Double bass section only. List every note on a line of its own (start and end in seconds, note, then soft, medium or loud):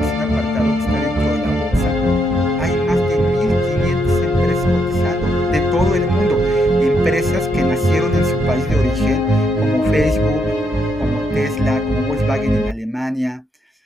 0.29 0.37 D2 soft
0.57 0.65 D2 soft
0.87 0.95 D2 medium
1.16 1.24 D2 medium
1.44 1.52 D2 soft
1.73 1.81 F1 medium
2.03 2.11 F1 medium
2.32 2.40 F1 medium
2.61 2.69 F1 soft
2.90 2.98 F1 soft
3.19 3.27 F1 medium
3.47 3.55 F1 medium
3.77 3.85 F1 medium
4.06 4.14 F1 medium
4.35 4.43 F1 medium
4.64 4.72 F1 medium
4.93 5.01 F1 medium
5.22 5.30 F1 medium
5.51 5.59 F1 medium
5.79 5.87 F1 medium
6.09 6.17 F1 medium
6.38 6.46 F1 soft
6.67 6.75 F1 medium
6.95 7.03 F1 medium
7.24 7.32 F1 medium
7.54 7.62 F1 medium
7.82 7.90 F1 soft
8.12 8.20 F1 medium
8.41 8.49 F1 medium
8.70 8.78 G#1 medium
8.99 9.07 G#1 soft
9.28 9.36 G#1 soft
9.56 9.64 G#1 soft
9.86 9.94 G#1 soft
10.15 10.23 G#1 soft
10.44 10.52 G#1 soft
10.73 10.81 G#1 soft
11.02 11.10 G#1 soft
11.31 11.39 G#1 soft
11.59 11.67 G#1 soft
11.89 11.97 G#1 soft
12.18 12.26 G#1 soft
12.47 12.55 G#1 soft